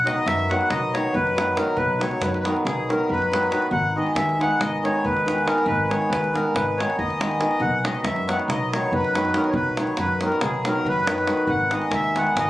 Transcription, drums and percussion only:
0.07 davul high medium
0.28 davul high medium
0.39 davul high soft
0.51 davul high soft
0.61 davul high soft
0.70 davul high medium
0.95 davul high medium
1.15 davul low medium
1.27 davul high soft
1.38 davul high medium
1.48 davul high soft
1.57 davul high medium
1.68 davul high soft
1.77 davul low medium
2.01 davul high medium
2.11 davul high soft
2.22 davul high medium
2.34 davul high soft
2.45 davul high medium
2.56 davul high soft
2.67 davul high medium
2.90 davul high medium
3.10 davul low medium
3.22 davul high soft
3.33 davul high medium
3.43 davul high soft
3.52 davul high medium
3.62 davul high soft
3.72 davul low medium
4.07 davul high soft
4.16 davul high medium
4.29 davul high soft
4.41 davul high soft
4.51 davul high soft
4.61 davul high medium
4.85 davul high medium
5.05 davul low medium
5.17 davul high soft
5.28 davul high medium
5.38 davul high soft
5.48 davul high medium
5.58 davul high soft
5.68 davul low medium
5.91 davul high medium
6.02 davul high soft
6.13 davul high medium
6.24 davul high soft
6.36 davul high medium
6.56 davul high medium
6.80 davul high medium
6.90 davul high soft
6.99 davul low medium
7.10 davul high soft
7.21 davul high medium
7.31 davul high soft
7.41 davul high medium
7.51 davul high soft
7.61 davul low medium
7.85 davul high medium
7.95 davul high soft
8.05 davul high medium
8.16 davul high soft
8.29 davul high medium
8.39 davul high soft
8.50 davul high medium
8.73 davul high medium
8.92 davul low medium
9.04 davul high soft
9.15 davul high medium
9.25 davul high soft
9.34 davul high medium
9.44 davul high soft
9.53 davul low medium
9.77 davul high medium
9.87 davul high soft
9.97 davul high medium
10.21 davul high medium
10.32 davul high soft
10.41 davul high medium
10.65 davul high medium
10.85 davul low medium
11.07 davul high medium
11.18 davul high soft
11.27 davul high medium
11.37 davul high soft
11.47 davul low medium
11.71 davul high medium
11.82 davul high soft
11.92 davul high medium
12.04 davul high soft
12.16 davul high medium
12.27 davul high soft
12.37 davul high medium

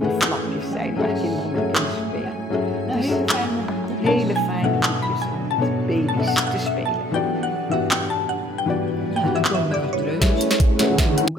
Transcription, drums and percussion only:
0.22 clap medium
1.75 clap medium
3.29 clap medium
4.83 clap medium
6.37 clap medium
7.91 clap medium
9.45 clap medium
10.22 kick medium
10.22 snare soft
10.22 closed hi-hat medium
10.41 closed hi-hat medium
10.51 snare soft
10.60 kick medium
10.60 closed hi-hat medium
10.79 snare soft
10.79 closed hi-hat medium
10.98 kick medium
10.98 snare soft
10.98 closed hi-hat medium
11.18 closed hi-hat medium

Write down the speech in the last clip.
die flapjes zijn waar kinderen mee kunnen spelen. Nou, Dus hele fijne boekjes. Hele fijne boekjes om met baby's te spelen. Ja, en dan komen bij ons Dreumes, peuterboek